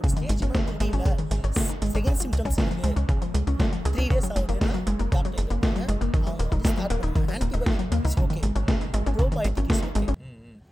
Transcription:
<<
  \new Staff \with { instrumentName = "Synth arpeggio sound" } { \clef bass \time 4/4 \key aes \dorian \tempo 4 = 118 des16 ees16 aes16 des'16 des16 ees16 aes16 des'16 des16 ees16 aes16 des'16 des16 ees16 aes16 des'16 | des16 f16 aes16 des'16 des16 f16 aes16 des'16 des16 f16 aes16 des'16 des16 f16 aes16 des'16 | des16 ges16 aes16 bes16 des16 ges16 aes16 bes16 des16 ges16 aes16 bes16 des16 ges16 aes16 bes16 | ees16 ges16 bes16 ees'16 ees16 ges16 bes16 ees'16 ees16 ges16 bes16 ees'16 ees16 ges16 bes16 ees'16 |
des16 ees16 aes16 des'16 des16 ees16 aes16 des'16 des16 ees16 aes16 des'16 des16 ees16 aes16 des'16 | }
  \new Staff \with { instrumentName = "Analog synth bass" } { \clef bass \time 4/4 \key aes \dorian r8 aes,,16 aes,,16 r8 aes,,16 aes,,16 r8 aes,,16 aes,,16 r8 aes,,16 aes,,16 | r8 des,16 des,16 r8 des,16 des,16 r8 des,16 des,16 r8 des,16 des,16 | r8 ges,,16 ges,,16 r8 ges,,16 ges,,16 r8 ges,,16 ges,,16 r8 ges,,16 ges,,16 | r8 ees,,16 ees,,16 r8 ees,,16 ees,,16 r8 ees,,16 ees,,16 r8 ees,16 des,16 |
r8 aes,,16 aes,,16 r8 aes,,16 aes,,16 r8 aes,,16 aes,,16 r8 aes,,16 aes,,16 | }
  \new DrumStaff \with { instrumentName = "Drums" } \drummode { \time 4/4 <hh bd>16 hh16 hh16 hh16 <hh bd sn>16 hh16 hh16 hh16 <hh bd>16 hh16 hh16 hh16 <hh bd sn>16 hh16 hh16 hh16 | <hh bd>16 hh16 hh16 <hh bd>16 <hh bd sn>16 hh16 hh16 hh16 <hh bd>16 hh16 hh16 hh16 <hh bd sn>16 hh16 hh16 hh16 | <hh bd>16 hh16 hh16 hh16 <hh bd sn>16 hh16 hh16 hh16 <hh bd>16 hh16 hh16 hh16 <hh bd sn>16 hh16 hh16 hh16 | <hh bd>16 hh16 hh16 <hh bd>16 <hh bd sn>16 hh16 hh16 hh16 <hh bd>16 hh16 hh16 hh16 <hh bd sn>16 hh16 hh16 hh16 |
<hh bd>16 hh16 hh16 hh16 <hh bd sn>16 hh16 hh16 hh16 <hh bd>16 hh16 hh16 hh16 <hh bd sn>16 hh16 hh16 hh16 | }
>>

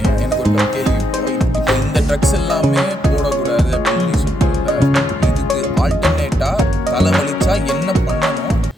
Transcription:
<<
  \new Staff \with { instrumentName = "Synth pluck" } { \time 4/4 \key des \major \tempo 4 = 110 r8 ees''16 r16 c''8 ees''16 r16 c''16 r8 ees''16 c''8. r16 | r8 ees''16 r16 des''8 ees''16 r16 des''16 r8 ees''16 des''8. r16 | r8 ees''16 r16 des''8 ees''16 r16 des''16 r8 ees''16 des''8. r16 | r8 ees''16 r16 des''8 ees''16 r16 des''16 r8 ees''16 des''8. r16 | }
  \new Staff \with { instrumentName = "Clean electric guitar" } { \time 4/4 \key des \major <c' ees' aes' c''>8 r16 <c' ees' aes' c''>16 r8 <c' ees' aes' c''>8 r16 <c' ees' aes' c''>8 r4 r16 | <des' f' aes' des''>8 r16 <des' f' aes' des''>16 r8 <des' f' aes' des''>8 r16 <des' f' aes' des''>8 r4 r16 | <des' f' aes' des''>8 r16 <des' f' aes' des''>16 r8 <des' f' aes' des''>8 r16 <des' f' aes' des''>8 r4 r16 | <des' ges' bes' des''>8 r16 <des' ges' bes' des''>16 r8 <des' ges' bes' des''>8 r8 <des' ges' bes' des''>8 r4 | }
  \new Staff \with { instrumentName = "Grand piano" } { \time 4/4 \key des \major <aes c' ees' aes' c''>16 r16 <aes c' ees' aes' ees''>8. r16 <aes c' ees' aes' c''>4. r4 | <aes des' f' aes' des''>4 r8 <aes des' f' aes' des''>8. r8 <aes des' f' aes' des''>8. r8 | <aes des' f' aes' c''>16 r16 <aes des' f' aes' des''>8. r16 <aes des' f' aes' ees''>4. r4 | <bes des' ges' bes' des''>4 r8 <bes des' ges' bes' des''>8. r8 <bes des' ges' bes' des''>8. r8 | }
  \new Staff \with { instrumentName = "Analog synth pad" } { \time 4/4 \key des \major <aes c' ees'>1 | <des f'>1~ | <des f'>1 | <ges des' bes'>1 | }
  \new Staff \with { instrumentName = "Fingered electric bass" } { \clef bass \time 4/4 \key des \major aes,,8 r16 aes,8 r16 aes,,8 r8 bes,,8 aes,,8 d,8 | des,8 r16 des8 r16 des,8 r8 ees,8 r8 d,8 | des,8 r16 des8 r16 des,8 r8 f,8 ees,8 g,,8 | ges,,8 r16 ges,8 r16 aes,,8 r8 bes,,8 r8 a,,8 | }
  \new DrumStaff \with { instrumentName = "Drums" } \drummode { \time 4/4 <hh bd>16 hh16 hh16 hh16 <hc hh>16 hh16 <hh bd>16 hh16 hh16 hh16 <hh bd>16 hh16 <hc hh>16 hh16 <hho bd>16 hh16 | <hh bd>16 hh16 hh16 hh16 <hc hh>16 hh16 <hh bd>16 hh16 hh16 hh16 <hh bd>16 hh16 <hc hh>16 hh16 <hh bd>16 hh16 | <hh bd>16 hh16 hh16 hh16 <hc hh>16 hh16 <hh bd>16 hh16 hh16 hh16 <hh bd>16 hh16 <hc hh>16 hh16 <hh bd>16 hh16 | <hh bd>16 hh16 hh16 hh16 <hc hh>16 hh16 <hh bd>16 hh16 hh16 hh16 <hh bd>16 hh16 <hc hh>16 hh16 <hh bd>16 hh16 | }
>>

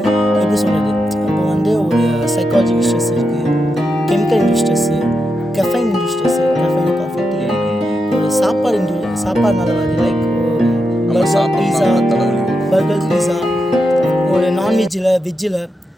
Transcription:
\new Staff \with { instrumentName = "Steel-string acoustic guitar" } { \clef bass \time 6/8 \key aes \lydian \tempo 4. = 64 << { <aes c' ees' aes'>8 ees'8 c'2 | bes'8 ees'8 bes2 | g'8 f'8 bes2 | aes'8 aes'8 f'2 |
aes'8 ees'8 c'2 | bes'8 ees'8 bes2 | g'8 f'8 bes2 | aes'8 aes'8 f'2 | } \\ { aes,4 aes4 ees4 | bes,4 f8 bes,8 c8 d8 | ees4 g4 bes,4 | f4 c'8 ees8 f8 g8 |
aes,2 g,8 aes,8 | bes,4 f4 bes,4 | ees4 g8 c8 d8 ees8 | f4 c'8 ees8 f8 g8 | } >> }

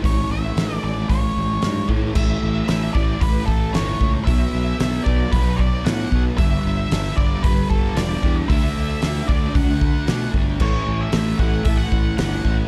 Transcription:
<<
  \new Staff \with { instrumentName = "Lead electric guitar" } { \time 4/4 \key a \mixolydian \tempo 4 = 114 cis''8 e''4 d''8 cis''4. r8 | e''4 e''8 d''8 b'8 a'8 cis''8. r16 | e''4. d''8 b'8 d''8 fis''8. r16 | e''4. d''8 b'8 a'8 d''8. r16 |
e''4. d''8 fis''4. r8 | cis''8. e''8. fis''8 e''16 fis''8. fis''8. r16 | }
  \new Staff \with { instrumentName = "Distorted electric guitar" } { \clef bass \time 4/4 \key a \mixolydian <a, e a>2.~ <a, e a>8 <a, e a>8 | <a, e a>4 <a, e a>8 <e a>8 <a, e a>4 <a, e a>8 <e a>8 | <b, fis b>4 <b, fis b>8 <fis b>8 <b, fis b>4 <b, fis b>8 <fis b>8 | <g, d g>4 <g, d g>8 <d g>8 <g, d g>4 <g, d g>8 <d g>8 |
<d a d'>4 <d a d'>8 <a d'>8 <d a d'>4 <d a d'>8 <a d'>8 | <a, e a>4 <a, e a>8 <e a>8 <a, e a>4 <a, e a>8 <e a>8 | }
  \new Staff \with { instrumentName = "Fingered electric bass" } { \clef bass \time 4/4 \key a \mixolydian a,,8 a,,8 a,,8 a,,8 a,,8 a,,8 g,8 a,8 | a,,8 a,,8 a,,8 a,,8 a,,8 a,,8 g,,8 cis,8 | b,,8 b,,8 b,,8 b,,8 b,,4 a,8 b,,8 | g,,8 g,,8 g,,8 g,,8 g,,8 g,,8 e,,8 e,8 |
d,8 d,8 d,8 d,8 d,4 b,8 g,,8 | a,,8 a,,8 a,,8 a,,8 a,,8 a,,8 g,,8 a,,8 | }
  \new DrumStaff \with { instrumentName = "Drums" } \drummode { \time 4/4 <hho bd>4 <hho sn>4 <hho bd>4 <hho sn>8 bd8 | <cymc bd>4 <hho sn>8 bd8 <hho bd>8 bd8 <hho sn>8 bd8 | <hho bd>4 <hho sn>8 bd8 <hho bd>8 bd8 <hho sn>8 bd8 | <hho bd>4 <hho sn>8 bd8 <hho bd>8 bd8 <hho sn>8 bd8 |
<hho bd>4 <hho sn>8 bd8 <hho bd>8 bd8 <hho sn>8 bd8 | <cymc bd>4 <hho sn>8 bd8 <hho bd>8 bd8 <hho sn>8 bd8 | }
>>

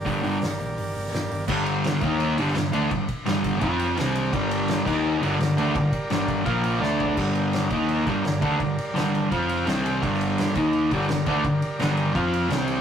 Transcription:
<<
  \new Staff \with { instrumentName = "Transistor combo organ" } { \time 4/4 \key g \minor \tempo 4 = 169 << { r1 | r1 | r1 | r1 |
r2 r8 g''8 a''8 a''8 | r1 | r1 | r1 |
r1 | } \\ { <g' bes' d''>1 | r1 | r1 | <g' bes' d''>4. <ees' bes' ees''>4 <g' bes' d''>4.~ |
<g' bes' d''>2 <f' bes' f''>4 <d' a' d''>4 | <g' bes' d''>4. <ees' bes' ees''>4 <g' bes' d''>4.~ | <g' bes' d''>2 <f' c'' f''>4 <g' c'' g''>4 | <g' bes' d''>4. <ees' bes' ees''>4 <g' bes' d''>4.~ |
<g' bes' d''>2 <f' c'' f''>4 <g' c'' g''>4 | } >> }
  \new Staff \with { instrumentName = "Distorted electric guitar" } { \clef bass \time 4/4 \key g \minor <g, d g>8 <g, d g>8 r2. | <g, d g>4. <ees bes ees'>4 <g, d g>8 <g, d>8 <d a d'>8 | <g, d>8 r8 <g, d g>4 <f c' f'>4 <c g c'>4 | <g, d g>4. <ees bes ees'>4 <g, d g>8 <g, d>8 <d a d'>8 |
<g, d>8 r8 <g, d g>4 <bes, f bes>4 <d a d'>4 | <g, d g>4. <ees bes ees'>4 <g, d g>8 <g, d>8 <d a d'>8 | <g, d>8 r8 <g, d g>4 <f c' f'>4 <c g c'>4 | <g, d g>4. <ees bes ees'>4 <g, d g>8 <g, d>8 <d a d'>8 |
<g, d>8 r8 <g, d g>4 <f c' f'>4 <c g c'>4 | }
  \new Staff \with { instrumentName = "Picked electric bass" } { \clef bass \time 4/4 \key g \minor g,,8 g,,8 g,,8 bes,,8 g,,8 g,,8 g,,8 g,,8 | g,,4. ees,4 g,,8 g,,8 d,8 | g,,8 r8 g,,4 f,4 c,4 | g,,4. ees,4 g,,8 g,,8 d,8 |
g,,8 r8 g,,4 bes,,4 d,4 | g,,4. ees,4 g,,8 g,,8 d,8 | g,,8 r8 g,,4 f,4 c,4 | g,,4. ees,4 g,,8 g,,8 d,8 |
g,,8 r8 g,,4 f,4 c,4 | }
  \new DrumStaff \with { instrumentName = "Drums" } \drummode { \time 4/4 <hho bd>8 hho8 <hho sn>8 hho8 hho8 hho16 sn16 <hho sn>16 sn16 hho8 | <cymc bd>8 cymr8 <cymr sn>8 <bd cymr>8 cymr8 cymr16 sn16 <cymr sn>8 cymr8 | <bd cymr>8 <bd cymr>8 <cymr sn>8 <bd cymr>8 <bd cymr>8 cymr8 <cymr sn>8 cymr8 | <bd cymr>8 cymr8 <cymr sn>8 <cymc bd>8 r8 cymr8 <cymr sn>8 cymr8 |
<bd cymr>8 <bd cymr>8 <cymr sn>8 <bd cymr>8 <bd cymr>8 cymr8 sn8 tomfh8 | <cymc bd>8 cymr8 <cymr sn>8 <bd cymr>8 cymr8 <bd cymr>8 <cymr sn>8 <bd cymr>8 | <bd cymr>8 cymr8 <cymr sn>8 cymr8 <bd cymr>8 cymr8 <cymr sn>8 cymr8 | <bd cymr>16 sn16 cymr8 <cymr sn>8 <bd cymr>8 cymr8 <bd cymr>16 sn16 <cymr sn>8 <bd cymr>8 |
<bd cymr>8 cymr8 <cymr sn>8 cymr8 <bd cymr>8 cymr8 <cymr sn>8 cymr8 | }
>>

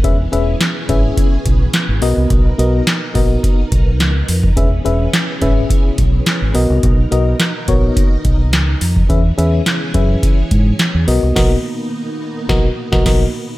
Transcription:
<<
  \new Staff \with { instrumentName = "FM electric piano" } { \time 4/4 \key b \major \tempo 4 = 106 <cis' gis' b' e''>16 r16 <cis' gis' b' e''>8 r8 <cis' gis' b' e''>8. r4 r16 <b fis' ais' dis''>8~ | <b fis' ais' dis''>16 r16 <b fis' ais' dis''>8 r8 <b fis' ais' dis''>8. r4. r16 | <cis' gis' b' e''>16 r16 <cis' gis' b' e''>8 r8 <cis' gis' b' e''>8. r4 r16 <b fis' ais' dis''>8~ | <b fis' ais' dis''>16 r16 <b fis' ais' dis''>8 r8 <b fis' ais' cis''>8. r4. r16 |
<cis' gis' b' e''>16 r16 <cis' gis' b' e''>8 r8 <cis' gis' b' e''>8. r4 r16 <b fis' ais' dis''>8 | <b fis' ais' dis''>8 r4. <b fis' ais' dis''>8 r16 <b fis' ais' dis''>16 <b fis' ais' dis''>8 r8 | }
  \new Staff \with { instrumentName = "String machine" } { \time 4/4 \key b \major << { <e gis'>2.~ <e gis'>8 <dis' ais'>8~ | <dis' ais'>1 | <e gis'>2.~ <e gis'>8 <dis' ais'>8~ | <dis' ais'>1 |
<e gis'>2.~ <e gis'>8 <ais dis'>8~ | <ais dis'>1 | } \\ { <b cis'>1~ | <b cis'>1 | cis'2.~ cis'8 r8 | r1 |
cis'2.~ cis'8 b8~ | b1 | } >> }
  \new Staff \with { instrumentName = "Fingered electric bass" } { \clef bass \time 4/4 \key b \major e,,8 e,,8 r8 gis,,8 r8 b,,8 r16 gis,,16 b,,16 c,16 | b,,8 b,,8 r8 ais,,8 r8 b,,8 cis,8 eis,8 | e,,8 e,,8 r8 gis,,8 r8 b,,8 r16 gis,,16 b,,16 c,16 | b,,8 b,,8 r8 ais,,8 r8 b,,8 cis,8 eis,8 |
e,8 e,8 r8 fis,8 r8 gis,8 r16 e,16 b,,16 c,16 | b,,8 r4. b,,8 r16 b,,16 b,,8 r8 | }
  \new DrumStaff \with { instrumentName = "Drums" } \drummode { \time 4/4 <hh bd>8 hh8 <hc hh sn>8 <hh bd>8 <hh bd>8 <hh bd>8 <hc hh sn>8 hho8 | <hh bd>8 hh8 <hc hh sn>8 <hho bd>8 <hh bd>8 <hh bd>8 <hc hh sn>8 hho16 bd16 | <hh bd>8 hh8 <hc hh sn>8 <hh bd>8 <hh bd>8 <hh bd>8 <hc hh sn>8 hho8 | <hh bd>8 hh8 <hc hh sn>8 <hh bd>8 <hh bd>8 <hh bd>8 <hc hh sn>8 hho16 bd16 |
<hh bd>8 hh8 <hc hh sn>8 <hh bd>8 <hh bd>8 <hh bd>8 <hc hh sn>8 hho8 | <cymc bd sn>4 r4 <bd sn>8. <bd sn>16 <cymc bd sn>4 | }
>>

